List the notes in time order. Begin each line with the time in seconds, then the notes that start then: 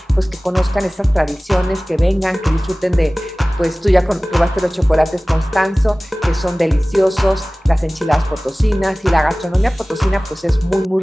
0.10 kick, closed hi-hat, cabasa
0.22 closed hi-hat, cabasa
0.33 open hi-hat, cabasa
0.45 closed hi-hat, cabasa
0.57 kick, clap, closed hi-hat, cabasa
0.69 closed hi-hat, cabasa
0.80 open hi-hat, cabasa
0.93 closed hi-hat, cabasa
1.04 kick, closed hi-hat, cabasa
1.16 closed hi-hat, cabasa
1.28 open hi-hat, cabasa
1.40 closed hi-hat, cabasa
1.51 kick, clap, closed hi-hat, cabasa
1.63 closed hi-hat, cabasa
1.75 open hi-hat, cabasa
1.87 closed hi-hat, cabasa
1.99 kick, closed hi-hat, cabasa
2.11 closed hi-hat, cabasa
2.22 open hi-hat, cabasa
2.34 cross-stick, closed hi-hat, cabasa
2.45 kick, clap, closed hi-hat, cabasa
2.58 closed hi-hat, cabasa
2.68 open hi-hat, cabasa
2.82 closed hi-hat, cabasa
2.93 kick, cross-stick, closed hi-hat, cabasa
3.05 closed hi-hat, cabasa
3.17 cross-stick, open hi-hat, cabasa
3.29 closed hi-hat, cabasa
3.40 kick, clap, closed hi-hat, cabasa
3.52 closed hi-hat, cabasa
3.64 open hi-hat, cabasa
3.76 closed hi-hat, cabasa
3.88 kick, closed hi-hat, cabasa
3.99 closed hi-hat, cabasa
4.11 open hi-hat, cabasa
4.23 cross-stick, closed hi-hat, cabasa
4.35 kick, clap, closed hi-hat, cabasa
4.46 closed hi-hat, cabasa
4.58 open hi-hat, cabasa
4.71 closed hi-hat, cabasa
4.82 kick, closed hi-hat, cabasa
4.94 cross-stick, closed hi-hat, cabasa
5.06 open hi-hat, cabasa
5.18 closed hi-hat, cabasa
5.29 kick, clap, closed hi-hat, cabasa
5.41 closed hi-hat, cabasa
5.53 cross-stick, open hi-hat, cabasa
5.64 closed hi-hat, cabasa
5.77 kick, closed hi-hat, cabasa
5.89 closed hi-hat, cabasa
6.00 open hi-hat, cabasa
6.12 cross-stick, closed hi-hat, cabasa
6.23 kick, clap, closed hi-hat, cabasa
6.36 closed hi-hat, cabasa
6.47 open hi-hat, cabasa
6.60 closed hi-hat, cabasa
6.71 kick, cross-stick, closed hi-hat, cabasa
6.83 closed hi-hat, cabasa
6.95 cross-stick, open hi-hat, cabasa
7.06 closed hi-hat, cabasa
7.18 kick, clap, closed hi-hat, cabasa
7.30 closed hi-hat, cabasa
7.42 open hi-hat, cabasa
7.54 closed hi-hat, cabasa
7.66 kick, closed hi-hat, cabasa
7.78 closed hi-hat, cabasa
7.89 open hi-hat, cabasa
8.01 cross-stick, closed hi-hat, cabasa
8.13 kick, clap, closed hi-hat, cabasa
8.25 closed hi-hat, cabasa
8.36 open hi-hat, cabasa
8.48 closed hi-hat, cabasa
8.59 kick, closed hi-hat, cabasa
8.72 cross-stick, closed hi-hat, cabasa
8.83 open hi-hat, cabasa
8.96 closed hi-hat, cabasa
9.07 kick, clap, closed hi-hat, cabasa
9.19 closed hi-hat, cabasa
9.30 cross-stick, open hi-hat, cabasa
9.43 closed hi-hat, cabasa
9.54 kick, closed hi-hat, crash, cabasa
9.67 closed hi-hat, cabasa
9.78 open hi-hat, cabasa
9.90 cross-stick, closed hi-hat, cabasa
10.02 kick, clap, closed hi-hat, cabasa
10.14 closed hi-hat, cabasa
10.25 open hi-hat, cabasa
10.37 closed hi-hat, cabasa
10.49 kick, cross-stick, closed hi-hat, cabasa
10.61 closed hi-hat, cabasa
10.72 cross-stick, open hi-hat, cabasa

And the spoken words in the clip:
pues que conozcan estas tradiciones, que vengan, que disfruten de, pues tú ya probaste los chocolates Constanzo, que son deliciosos, las enchiladas potosinas y la gastronomía potosina pues es muy, muy